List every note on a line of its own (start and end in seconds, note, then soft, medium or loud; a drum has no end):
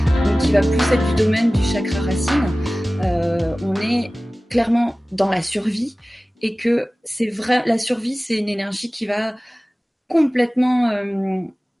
0.00 0.38 D2 medium
0.06 0.43 C4 medium
0.06 0.43 E4 medium
0.06 0.44 F4 medium
0.06 kick loud
0.06 closed hi-hat medium
0.25 closed hi-hat soft
0.42 1.17 D2 medium
0.42 1.49 F3 medium
0.42 1.50 C4 medium
0.42 1.50 D4 medium
0.42 1.51 A4 medium
0.42 1.51 E5 medium
0.42 closed hi-hat loud
0.62 closed hi-hat medium
0.80 1.17 C4 medium
0.80 1.17 E4 medium
0.80 1.17 F4 medium
0.80 clap loud
0.80 closed hi-hat medium
1.00 closed hi-hat soft
1.17 1.33 G2 medium
1.17 closed hi-hat loud
1.36 closed hi-hat medium
1.53 1.70 G2 medium
1.53 3.72 G3 medium
1.53 3.72 B3 medium
1.53 3.72 D4 medium
1.53 3.73 F4 medium
1.53 3.73 A4 loud
1.53 kick loud
1.53 closed hi-hat medium
1.74 closed hi-hat soft
1.91 2.66 D2 medium
1.91 closed hi-hat loud
2.11 closed hi-hat medium
2.28 clap loud
2.28 closed hi-hat medium
2.47 closed hi-hat soft
2.65 2.81 G2 medium
2.65 closed hi-hat medium
2.84 3.35 G2 medium
2.84 closed hi-hat medium
3.02 kick loud
3.02 closed hi-hat medium
3.22 closed hi-hat soft
3.39 4.13 G2 medium
3.39 kick loud
3.39 closed hi-hat medium
3.58 closed hi-hat medium
3.77 4.09 G3 medium
3.77 4.10 B3 medium
3.77 4.10 D4 medium
3.77 4.10 F4 medium
3.77 4.10 A4 loud
3.77 clap loud
3.77 closed hi-hat medium
3.96 closed hi-hat soft
4.13 4.29 B2 medium
4.13 4.36 G3 medium
4.13 4.36 B3 medium
4.13 4.37 D4 medium
4.13 4.37 F4 medium
4.13 4.37 A4 medium
4.13 closed hi-hat medium
4.33 closed hi-hat medium
4.51 4.66 G2 medium
4.51 4.86 G3 medium
4.51 4.86 B3 medium
4.51 4.87 D4 medium
4.51 4.87 F4 medium
4.51 4.87 A4 medium
4.51 kick loud
4.51 closed hi-hat medium
4.71 closed hi-hat soft
4.88 5.62 D2 medium
4.88 closed hi-hat medium
5.08 closed hi-hat medium
5.25 clap loud
5.25 closed hi-hat medium
5.44 closed hi-hat soft
5.62 5.77 G2 medium
5.62 closed hi-hat medium
5.81 6.31 G2 medium
5.81 closed hi-hat medium
5.99 kick loud
5.99 clap medium
5.99 closed hi-hat medium
6.19 closed hi-hat soft
6.35 7.42 G3 medium
6.35 7.43 B3 medium
6.35 7.43 D4 medium
6.35 7.43 F4 medium
6.35 7.44 A4 medium
6.35 closed hi-hat medium
6.55 6.70 F2 medium
6.55 closed hi-hat medium
6.73 clap loud
6.73 closed hi-hat medium
6.93 closed hi-hat soft
7.10 7.41 B2 medium
7.10 closed hi-hat medium
7.29 closed hi-hat medium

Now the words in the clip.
donc qui va plus être du domaine du chakra racine, euh, on est clairement dans la survie et que c'est vrai, la survie, c'est une énergie qui va complètement, euh,